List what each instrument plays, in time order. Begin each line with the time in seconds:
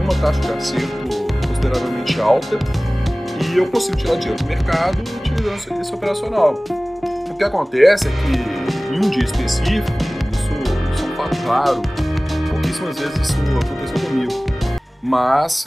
0.10 fingered electric bass C#2, tonewheel organ C#3 G#3 C4 F4, closed hi-hat
0.42 nylon-string guitar F4, closed hi-hat
0.64 closed hi-hat
0.77 nylon-string guitar G#4, snare, closed hi-hat
1.09 nylon-string guitar G#4, closed hi-hat
1.29 fingered electric bass C2, tonewheel organ C#3 G#3 C4 F4, kick
1.42 fingered electric bass G#1, nylon-string guitar F4, kick, closed hi-hat
1.63 kick
1.74 tonewheel organ C#3 G#3 C4 F4, nylon-string guitar F4, closed hi-hat
2.09 snare, closed hi-hat
2.41 tonewheel organ C#3 G#3 C4 F4, closed hi-hat
2.61 fingered electric bass B1, kick
2.74 fingered electric bass A#1, tonewheel organ A#2 G3 C4 C#4, kick, closed hi-hat
3.06 nylon-string guitar F4, kick, closed hi-hat
3.28 closed hi-hat
3.40 nylon-string guitar G4, snare, closed hi-hat
3.73 nylon-string guitar G4, closed hi-hat
3.93 fingered electric bass G1, tonewheel organ A#2 G3 C4 C#4, kick
4.06 nylon-string guitar F4, closed hi-hat
4.38 fingered electric bass A#1, tonewheel organ A#2 G3 C4 C#4, nylon-string guitar F4, kick, closed hi-hat
4.60 kick
4.72 snare, closed hi-hat
4.93 kick
5.05 tonewheel organ A#2 G3 C4 C#4, closed hi-hat
5.25 fingered electric bass D2
5.38 kick, crash
5.70 nylon-string guitar F4
6.03 nylon-string guitar G#4
6.37 nylon-string guitar G#4
6.70 nylon-string guitar F4
7.03 nylon-string guitar F4
8.01 fingered electric bass C2, tonewheel organ C3 G3 D#4 A#4, kick, crash
8.33 nylon-string guitar F4, kick, closed hi-hat
8.67 nylon-string guitar G4, snare, closed hi-hat
9.01 nylon-string guitar G4, closed hi-hat
9.21 tonewheel organ C3 G3 D#4 A#4, kick
9.33 fingered electric bass A#1, tonewheel organ A#2 G#3 C#4 C5, nylon-string guitar F4, closed hi-hat
9.65 tonewheel organ A#2 G#3 C#4 C5, nylon-string guitar F4, kick, closed hi-hat
9.88 fingered electric bass A#1, kick
10.00 snare, closed hi-hat
10.21 kick
10.32 fingered electric bass G#1, tonewheel organ A#2 G#3 C#4 C5, closed hi-hat
10.64 fingered electric bass F1, tonewheel organ F3 D#4 G4 A4, closed hi-hat
10.97 nylon-string guitar D#4, closed hi-hat
11.31 nylon-string guitar F4, snare, closed hi-hat
11.64 nylon-string guitar F4, closed hi-hat
11.84 tonewheel organ F3 D#4 G4 A4, kick
11.97 fingered electric bass D#2, tonewheel organ D#3 D#4 G4 C#5, nylon-string guitar D#4, kick, closed hi-hat
12.17 kick
12.29 tonewheel organ D#3 D#4 G4 C#5, nylon-string guitar D#4, closed hi-hat
12.51 fingered electric bass D#2
12.63 snare, closed hi-hat
12.96 tonewheel organ D#3 D#4 G4 C#5, closed hi-hat
13.16 fingered electric bass C#2, kick
13.29 fingered electric bass C2, tonewheel organ C3 G3 D#4 A#4, kick, closed hi-hat
13.61 nylon-string guitar F4, kick, closed hi-hat
13.95 nylon-string guitar G4, snare, closed hi-hat
14.28 nylon-string guitar G4, closed hi-hat
14.48 tonewheel organ C3 G3 D#4 A#4, kick
14.61 fingered electric bass A#1, tonewheel organ A#2 G#3 C#4 C5, nylon-string guitar F4, closed hi-hat